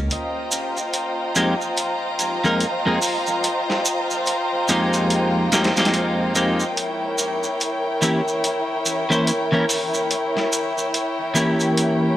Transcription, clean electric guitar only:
1.36 F2 G#3 A#3 C4 D#4 G4
2.44 F2 G#3 A#3 D#4 A#4
2.86 F2 G#3 A#3 C4 D#4 G#4
4.69 F2 G#3 A#3 C4 D#4 G4
5.52 F2 G#3 A#3 C4 D#4 G4
5.77 F2 G#3 A#3 C4 D#4 G4
6.35 F2 G#3 A#3 C4 D#4 G4
8.02 E3 A#3 C#4 E4 G4
9.10 E3 A#3 C#4 E4 C5
9.52 E3 A#3 C#4 E4 A#4
11.35 E3 A#3 C#4 E4 G4

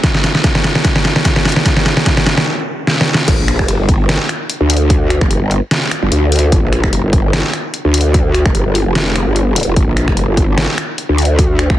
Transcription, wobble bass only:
3.28 G1
3.39 A#1
3.59 F1
3.79 G1
4.61 D2
5.21 F1
5.42 G1
6.02 G1
6.12 D2
6.52 G1
6.63 A#1
6.83 F1
7.04 G1
7.85 D2
8.46 F1
8.66 G1
8.86 F1
9.27 G1
9.67 F1
9.76 G1
9.88 A#1
10.08 F1
10.28 G1
11.09 D2
11.70 F1

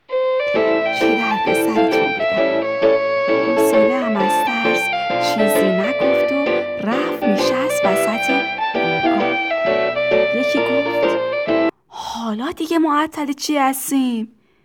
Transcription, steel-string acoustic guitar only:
0.55 E3 G3 C4 E4 A4
1.00 E3 G3 C4 E4 A4
1.46 E3 G3 C4 E4 A4
1.75 C4 E4 A4
1.91 E3 G3 C4 E4 A4
2.37 E3 G3 C#4 E4 A4
2.82 E3 G3 C#4 E4 A4
3.28 E3 G3 C#4 E4 A4
3.56 C#4 E4 A4
3.73 E3 G3 C#4 E4 A4
4.19 D3 F3 C4 D4 A4
4.64 D3 F3 C4 D4 A4
5.10 D3 F3 C4 D4 A4
5.38 C4 D4 A4
5.55 D3 F3 C4 D4 A4
6.00 D3 F3 B3 D4 G4
6.46 D3 F3 B3 D4 G4
6.92 D3 F3 B3 D4 G4
7.21 B3 D4 G4
7.38 D3 F3 B3 D4 G4
7.83 C3 G3 B3 E4 G4
8.29 C3 G3 B3 E4 G4
8.75 C3 G3 B3 E4 G4
9.03 B3 E4 G4
9.20 C3 G3 B3 E4 G4
9.66 B2 F#3 A3 D4 F#4
10.11 B2 F#3 A3 D4 F#4
10.56 F3 G#3 D4 F4 A#4
10.86 D4 F4 A#4
11.02 F3 G#3 D4 F4 A#4
11.48 E3 G3 C4 E4 A4

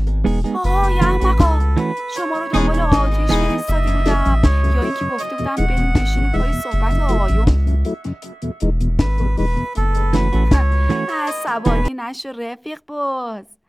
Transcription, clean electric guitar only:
0.24 G#3 B3 D#4 G#4
0.44 G#3 B3 D#4 G#4
1.01 E3 A3 C#4 F#4
1.20 E3 A3 C#4 F#4
1.77 E3 A3 C#4 F#4
2.53 E3 B3 D#4 G#4
2.73 E3 B3 D#4 G#4
3.29 E3 B3 D#4 G#4
3.48 E3 B3 D#4 G#4
10.13 E3 A3 C#4 F#4
10.32 E3 A3 C#4 F#4
10.89 E3 A3 C#4 F#4
11.66 E3 B3 D#4 G#4
11.85 G#4

